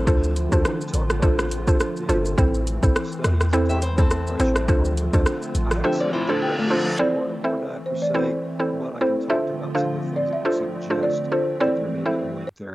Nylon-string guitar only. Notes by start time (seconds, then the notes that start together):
3.69 G4 E5
3.82 E4 C5
3.98 C4 A4
5.84 G4 E5
6.00 F4 D5
6.13 E4 C5
6.29 C4 A4
6.42 G4
6.58 A3 F4